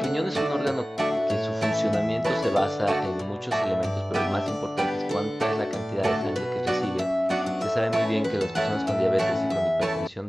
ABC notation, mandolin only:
X:1
M:4/4
L:1/8
Q:"Swing" 1/4=190
K:D
V:1 name="Mandolin"
z2 [A,Fda] z3 [A,Fda] z | z2 [A,Eca] z3 [A,Eca] z | z2 [A,Fda] z3 [A,Fda] z | z2 [B,Gdg] z3 [B,Gdg] z |
z2 [A,Fda] z3 [A,Fda] z | z2 [B,Fdf] z3 [B,Fdf] z | z2 [A,Eca] z3 [A,Eca] z | z2 [A,Eca] z3 [A,Eca] z |]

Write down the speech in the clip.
riñón es un órgano que su funcionamiento se basa en muchos elementos, pero el más importante es cuánta es la cantidad de sangre que recibe, se sabe muy bien que las personas con diabetes y con hipertensión